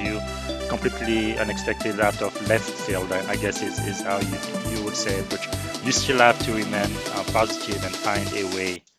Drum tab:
HH |------------------------------------------------|x--x--o--x--x--x--o--x--x--x--o--x--x--x--o--x--|x--x--o--x--x--x--o--x--x--x--o--x--x--x--o--x--|x--x--o--x--x--x--o--x--x--x--o--x--x--x--o--x--|
SD |------------------------------------------------|o--------o--------o-----o-----------------o-----|o-----------------o-----o--------o--------o-----|o-----o-----o-----o-----o-----o-----o-----o-----|
T2 |------------------------------------------------|---------------------------o-----------------o--|---------------------o-----o--------------------|---------------------------o-----------------o--|

HH |x--x--o--x--x--x--o--x--x--x--o--x--------------|
SD |o--o--o--o--o--o--o--o--o--o--o--o--o---o---o---|
T2 |---------------------o-----o--------------------|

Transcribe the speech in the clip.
you completely unexpected out of left field. I, I guess is is how you you would say it. But you still have to remain uh, positive and find a way